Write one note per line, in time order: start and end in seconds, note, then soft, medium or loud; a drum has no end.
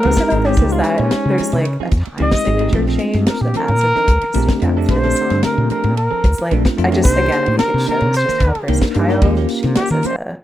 0.00 0.29 G#3 medium
0.00 0.47 A#4 loud
0.00 ride medium
0.04 0.17 C#2 medium
0.04 0.19 F3 medium
0.04 0.30 C4 medium
0.04 0.19 C4 medium
0.04 0.30 D#4 medium
0.04 0.18 D#4 medium
0.04 0.31 G4 loud
0.04 0.18 G#4 medium
0.17 kick medium
0.17 snare loud
0.30 0.55 G#1 medium
0.30 0.44 G#3 medium
0.30 0.44 C4 medium
0.30 0.45 D#4 medium
0.30 0.45 G#4 medium
0.30 hi-hat pedal medium
0.30 ride medium
0.44 0.57 G#3 medium
0.44 0.58 C4 medium
0.44 0.62 C4 soft
0.44 0.58 D#4 medium
0.44 0.62 D#4 soft
0.44 0.74 G4 medium
0.44 0.58 G4 medium
0.44 0.62 G#4 medium
0.44 snare soft
0.57 0.81 C#2 medium
0.57 1.61 G#3 medium
0.57 1.61 D#4 medium
0.57 1.61 G4 medium
0.57 1.61 C5 medium
0.57 kick loud
0.57 ride medium
0.72 0.85 F3 medium
0.72 0.85 C4 medium
0.72 0.85 D#4 medium
0.72 0.86 F4 medium
0.72 0.85 G#4 medium
0.83 1.90 C#4 loud
0.83 muted clean electric guitar stroke soft
0.83 hi-hat pedal medium
0.83 ride medium
0.98 1.10 A#2 medium
0.98 muted clean electric guitar stroke soft
0.98 ride medium
1.11 muted clean electric guitar stroke soft
1.11 muted fretless electric bass stroke soft
1.11 snare loud
1.11 ride medium
1.25 1.37 C#3 medium
1.38 1.53 F3 soft
1.38 1.53 C4 medium
1.38 1.53 D#4 medium
1.38 1.52 G#4 medium
1.38 muted fretless electric bass stroke soft
1.38 hi-hat pedal medium
1.38 ride medium
1.52 1.76 C#3 medium
1.52 muted clean electric guitar stroke soft
1.52 ride medium
1.65 muted clean electric guitar stroke soft
1.65 ride medium
1.79 1.92 F3 medium
1.79 1.92 C4 medium
1.79 1.92 D#4 medium
1.79 1.93 G#4 medium
1.79 muted fretless electric bass stroke soft
1.91 2.04 F2 medium
1.91 kick medium
1.91 hi-hat pedal medium
1.91 ride medium
2.05 muted fretless electric bass stroke soft
2.05 muted clean electric guitar stroke soft
2.05 ride medium
2.18 2.32 C#2 medium
2.18 2.34 F3 medium
2.18 2.44 G#3 medium
2.18 2.45 C4 medium
2.18 2.34 C4 medium
2.18 2.45 D#4 medium
2.18 2.34 D#4 medium
2.18 2.46 G4 medium
2.18 2.34 G#4 medium
2.18 ride medium
2.22 2.74 D#5 loud
2.31 muted clean electric guitar stroke soft
2.31 kick medium
2.31 snare loud
2.45 2.70 G#1 medium
2.45 2.58 G#3 medium
2.45 2.59 C4 medium
2.45 2.59 D#4 medium
2.45 2.60 G#4 medium
2.45 hi-hat pedal medium
2.45 ride medium
2.59 2.73 G#3 medium
2.59 2.70 C4 medium
2.59 2.73 C4 soft
2.59 2.73 D#4 medium
2.59 2.74 D#4 medium
2.59 2.73 G4 medium
2.59 2.74 G#4 medium
2.59 ride medium
2.71 2.97 A#1 medium
2.71 2.87 F3 medium
2.71 3.75 A3 medium
2.71 3.75 C4 medium
2.71 2.87 C4 medium
2.71 3.75 D4 medium
2.71 2.87 D4 medium
2.71 3.76 F4 medium
2.71 2.86 A4 medium
2.71 kick loud
2.71 ride medium
2.86 3.00 F3 medium
2.86 3.00 C4 medium
2.86 3.00 D4 medium
2.86 3.00 A4 medium
2.86 snare soft
2.99 hi-hat pedal medium
2.99 ride medium
3.13 3.26 G2 medium
3.13 muted clean electric guitar stroke soft
3.13 snare soft
3.13 ride medium
3.26 3.43 A#4 medium
3.26 muted fretless electric bass stroke soft
3.26 muted clean electric guitar stroke soft
3.26 snare loud
3.26 ride medium
3.41 3.53 A#2 medium
3.41 3.54 G4 medium
3.54 3.69 F3 medium
3.54 3.68 C4 medium
3.54 3.68 D4 medium
3.54 3.68 A4 medium
3.54 4.61 A#4 loud
3.54 muted fretless electric bass stroke soft
3.54 hi-hat pedal medium
3.54 ride medium
3.68 3.92 A#2 medium
3.68 muted clean electric guitar stroke soft
3.68 ride medium
3.81 muted clean electric guitar stroke soft
3.81 ride medium
3.95 4.08 F3 medium
3.95 4.08 C4 medium
3.95 4.08 D4 medium
3.95 4.08 A4 medium
3.95 muted fretless electric bass stroke soft
3.95 snare soft
4.08 4.20 D2 medium
4.08 muted clean electric guitar stroke soft
4.08 kick medium
4.08 hi-hat pedal medium
4.08 ride medium
4.21 muted clean electric guitar stroke soft
4.21 ride medium
4.34 4.47 A#1 medium
4.34 4.50 F3 medium
4.34 4.61 A3 medium
4.34 4.61 C4 medium
4.34 4.50 C4 medium
4.34 4.61 D4 medium
4.34 4.50 D4 medium
4.34 4.61 G4 loud
4.34 4.49 A4 medium
4.34 ride medium
4.49 muted clean electric guitar stroke soft
4.49 kick medium
4.49 snare loud
4.62 4.85 F2 medium
4.62 4.75 A3 medium
4.62 4.76 C4 medium
4.62 4.76 D4 medium
4.62 4.76 F4 loud
4.62 hi-hat pedal medium
4.62 ride medium
4.77 4.89 A3 medium
4.77 4.89 C4 medium
4.77 4.94 C4 soft
4.77 4.93 D4 soft
4.77 4.89 D4 medium
4.77 4.90 G4 medium
4.77 4.93 A4 medium
4.88 5.12 A#1 loud
4.88 5.92 A3 medium
4.88 5.93 C4 medium
4.88 5.93 D4 medium
4.88 5.93 G4 medium
4.88 5.43 C5 loud
4.88 kick loud
4.88 ride medium
5.03 5.16 F3 medium
5.03 5.17 C4 medium
5.03 5.17 D4 medium
5.03 5.17 A4 medium
5.03 snare soft
5.16 muted clean electric guitar stroke soft
5.16 hi-hat pedal medium
5.16 ride medium
5.30 5.42 G2 medium
5.30 muted clean electric guitar stroke soft
5.30 snare soft
5.30 ride medium
5.43 5.70 A#4 medium
5.43 muted clean electric guitar stroke soft
5.43 muted fretless electric bass stroke soft
5.43 snare loud
5.43 ride medium
5.58 5.69 A#2 medium
5.70 5.85 F3 soft
5.70 5.84 C4 medium
5.70 5.83 D4 soft
5.70 5.83 A4 medium
5.70 5.96 A#4 medium
5.70 muted fretless electric bass stroke soft
5.70 hi-hat pedal medium
5.70 ride medium
5.83 6.07 A#2 medium
5.83 muted clean electric guitar stroke soft
5.83 ride medium
5.97 6.50 A#4 medium
5.97 muted clean electric guitar stroke soft
5.97 ride medium
6.11 6.24 F3 medium
6.11 6.24 C4 medium
6.11 6.24 D4 medium
6.11 6.24 A4 medium
6.11 muted fretless electric bass stroke soft
6.24 6.36 D2 medium
6.24 muted clean electric guitar stroke soft
6.24 kick medium
6.24 hi-hat pedal medium
6.24 ride medium
6.38 muted clean electric guitar stroke soft
6.38 ride medium
6.51 6.64 A#1 medium
6.51 6.66 F3 medium
6.51 6.76 A3 medium
6.51 6.65 C4 medium
6.51 6.76 C4 medium
6.51 6.64 D4 medium
6.51 6.77 D4 medium
6.51 6.77 F4 medium
6.51 6.64 A4 medium
6.51 ride medium
6.65 muted clean electric guitar stroke medium
6.65 kick medium
6.65 snare loud
6.77 7.02 F2 medium
6.77 6.91 A3 loud
6.77 6.92 C4 medium
6.77 6.92 D4 medium
6.77 6.92 F4 loud
6.77 hi-hat pedal medium
6.77 ride medium
6.92 7.05 A3 medium
6.92 7.06 C4 medium
6.92 7.07 C4 soft
6.92 7.05 D4 medium
6.92 7.07 D4 medium
6.92 7.06 G4 medium
6.92 7.06 A4 medium
6.92 snare soft
6.92 ride medium
7.04 7.28 C2 loud
7.04 7.20 D#3 medium
7.04 8.08 A#3 medium
7.04 7.19 A#3 medium
7.04 8.09 D4 medium
7.04 7.19 D4 medium
7.04 8.09 D#4 medium
7.04 8.09 G4 medium
7.04 7.19 G4 medium
7.04 7.58 C5 loud
7.04 kick loud
7.04 ride medium
7.20 7.32 D#3 medium
7.20 7.32 A#3 medium
7.20 7.33 D4 medium
7.20 7.33 G4 medium
7.32 snare soft
7.32 hi-hat pedal medium
7.32 ride medium
7.46 7.59 A2 medium
7.46 muted clean electric guitar stroke soft
7.46 ride medium
7.58 7.86 A#4 loud
7.58 muted clean electric guitar stroke soft
7.58 muted fretless electric bass stroke soft
7.58 snare loud
7.58 ride medium
7.74 7.85 C3 medium
7.86 8.01 D#3 medium
7.86 8.01 A#3 medium
7.86 8.01 D4 medium
7.86 8.01 G4 medium
7.86 8.14 A#4 loud
7.86 muted fretless electric bass stroke soft
7.86 hi-hat pedal medium
7.86 ride medium
8.00 8.24 C3 medium
8.00 ride medium
8.14 8.68 C5 loud
8.14 muted clean electric guitar stroke soft
8.14 ride medium
8.28 8.40 D#3 medium
8.28 8.41 A#3 medium
8.28 8.41 D4 medium
8.28 8.41 G4 medium
8.28 muted fretless electric bass stroke soft
8.28 snare soft
8.40 8.53 D#2 medium
8.40 kick medium
8.40 hi-hat pedal medium
8.40 ride medium
8.55 muted clean electric guitar stroke soft
8.55 muted fretless electric bass stroke soft
8.55 ride medium
8.68 8.80 C2 medium
8.68 8.82 D#3 medium
8.68 8.94 A#3 medium
8.68 8.82 A#3 medium
8.68 8.94 D4 medium
8.68 8.82 D4 medium
8.68 8.94 D#4 medium
8.68 8.82 G4 medium
8.68 8.94 A#4 medium
8.68 ride medium
8.82 muted clean electric guitar stroke soft
8.82 kick medium
8.82 snare loud
8.94 9.18 G2 medium
8.94 9.07 A#3 loud
8.94 9.08 D4 loud
8.94 9.08 D#4 medium
8.94 9.09 G4 loud
8.94 hi-hat pedal medium
8.94 ride medium
9.09 9.20 A#3 loud
9.09 9.22 A#3 medium
9.09 9.21 D4 medium
9.09 9.23 D4 medium
9.09 9.22 D#4 medium
9.09 9.23 G4 medium
9.09 9.22 A#4 loud
9.09 snare soft
9.21 9.45 D#2 medium
9.21 9.37 F3 medium
9.21 10.16 A#3 medium
9.21 9.37 A#3 medium
9.21 10.16 C#4 medium
9.21 9.37 C#4 medium
9.21 10.16 F4 medium
9.21 10.16 G4 loud
9.21 9.36 G4 medium
9.21 kick loud
9.21 ride medium
9.36 9.49 F3 medium
9.36 9.49 A#3 medium
9.36 9.49 C#4 medium
9.36 9.50 G4 medium
9.36 snare soft
9.49 muted clean electric guitar stroke soft
9.49 snare soft
9.49 hi-hat pedal medium
9.49 ride medium
9.63 9.75 C3 loud
9.63 muted clean electric guitar stroke soft
9.63 snare soft
9.63 ride medium
9.75 9.90 G4 loud
9.75 muted fretless electric bass stroke soft
9.75 muted clean electric guitar stroke soft
9.75 snare loud
9.75 ride medium
9.90 10.02 D#3 medium
9.90 10.07 A#4 medium
10.03 10.16 F3 medium
10.03 10.16 A#3 medium
10.03 10.16 C#4 medium
10.03 10.16 G4 medium
10.03 10.16 C5 loud
10.03 muted fretless electric bass stroke soft
10.03 hi-hat pedal medium
10.03 ride medium